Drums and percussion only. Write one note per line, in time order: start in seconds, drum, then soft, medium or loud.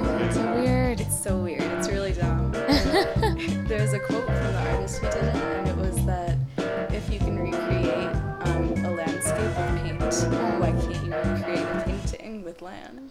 0.03 kick loud
0.03 closed hi-hat medium
0.22 snare soft
0.22 high conga medium
0.35 snare loud
0.35 closed hi-hat medium
0.54 muted conga soft
0.65 closed hi-hat medium
0.65 high conga medium
0.65 low conga medium
0.84 kick medium
0.84 snare soft
0.97 closed hi-hat medium
0.97 muted conga soft
1.15 muted conga soft
1.28 kick medium
1.28 closed hi-hat medium
1.59 snare loud
1.59 closed hi-hat medium
1.59 muted conga soft
1.79 muted conga soft
1.79 high conga medium
1.91 kick medium
1.91 open hi-hat medium
1.91 low conga medium
2.09 kick loud
2.22 kick loud
2.22 closed hi-hat medium
2.22 muted conga soft
2.22 low conga medium
2.41 muted conga soft
2.54 closed hi-hat medium
2.72 kick loud
2.72 snare soft
2.72 high conga medium
2.85 snare loud
2.85 closed hi-hat medium
3.16 kick loud
3.16 closed hi-hat medium
3.16 high conga medium
3.16 low conga medium
3.47 closed hi-hat loud
3.47 muted conga soft
3.66 kick medium
3.66 snare soft
3.66 muted conga soft
3.79 closed hi-hat medium
4.10 snare loud
4.10 closed hi-hat medium
4.29 muted conga soft
4.29 high conga medium
4.41 open hi-hat medium
4.41 low conga medium
4.60 snare soft
4.71 kick loud
4.71 closed hi-hat medium
4.71 low conga medium
4.91 muted conga soft
5.03 kick medium
5.03 closed hi-hat medium
5.22 snare soft
5.22 high conga medium
5.33 snare loud
5.33 closed hi-hat medium
5.33 muted conga soft
5.65 closed hi-hat medium
5.65 high conga medium
5.65 low conga medium
5.84 kick loud
5.84 snare soft
5.97 closed hi-hat medium
6.27 kick medium
6.27 closed hi-hat medium
6.58 snare loud
6.58 closed hi-hat medium
6.77 muted conga soft
6.77 high conga medium
6.90 kick medium
6.90 open hi-hat medium
6.90 low conga medium
7.08 kick loud
7.20 kick loud
7.20 closed hi-hat loud
7.20 muted conga soft
7.20 low conga medium
7.39 muted conga soft
7.52 closed hi-hat medium
7.70 kick medium
7.70 snare soft
7.70 high conga medium
7.82 snare loud
7.82 closed hi-hat medium
7.82 muted conga soft
8.02 muted conga soft
8.13 kick loud
8.13 closed hi-hat medium
8.13 high conga medium
8.13 low conga medium
8.46 closed hi-hat loud
8.62 kick medium
8.62 snare soft
8.62 muted conga soft
8.76 closed hi-hat medium
9.07 snare loud
9.07 closed hi-hat medium
9.25 muted conga soft
9.25 high conga medium
9.38 open hi-hat medium
9.38 low conga medium
9.57 snare soft
9.68 kick loud
9.68 closed hi-hat medium
9.68 muted conga soft
9.68 low conga medium
9.87 muted conga soft
10.00 kick medium
10.00 closed hi-hat medium
10.19 snare soft
10.19 high conga medium
10.30 snare loud
10.30 closed hi-hat medium
10.30 muted conga soft
10.50 muted conga soft
10.62 closed hi-hat medium
10.62 high conga medium
10.62 low conga medium
10.81 kick medium
10.81 snare soft
10.94 closed hi-hat medium
11.24 kick medium
11.24 closed hi-hat medium
11.55 snare loud
11.55 closed hi-hat loud
11.55 muted conga soft
11.74 muted conga soft
11.74 high conga medium
11.86 kick loud
11.86 open hi-hat medium
11.86 low conga medium
12.05 kick loud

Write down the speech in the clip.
Oh, very that's so cool. weird. It's so weird. It's really dumb. And there's a quote from the artist who did it, and it was that if you can recreate um, a landscape with paint, Uh-huh. why can't you recreate a painting with land?